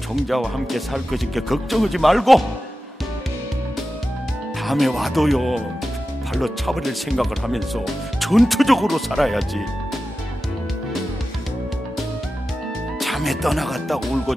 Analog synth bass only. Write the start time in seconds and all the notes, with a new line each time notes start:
Already playing: A1
0.44 G1
0.83 A1
0.95 E1
1.09 F1
1.21 F#1
1.46 F#1
1.72 F#1
1.98 E1
2.37 A1
3.00 A1
3.26 B1
3.52 B1
3.77 A1
4.03 B1
4.54 A1
4.93 B1
5.06 E2
5.19 D#2
5.31 E2
5.57 E2
5.82 B1
6.08 C#2
6.59 B1
7.10 G#1
7.36 A1
7.62 A1
7.88 G1
8.13 A1
8.64 G1
9.04 A1
9.16 E1
9.29 F1
9.41 F#1
9.67 F#1
9.93 A1
10.18 F#1
10.44 F#2
10.57 E2
10.83 C#2
10.95 F#2
11.09 F#1
11.34 A#1
11.46 B1
11.72 B1
11.98 A1
12.23 B1
12.75 A1
13.14 B1
13.26 E2
13.39 D#2
13.52 E2
13.77 E2
14.03 B1
14.29 C#2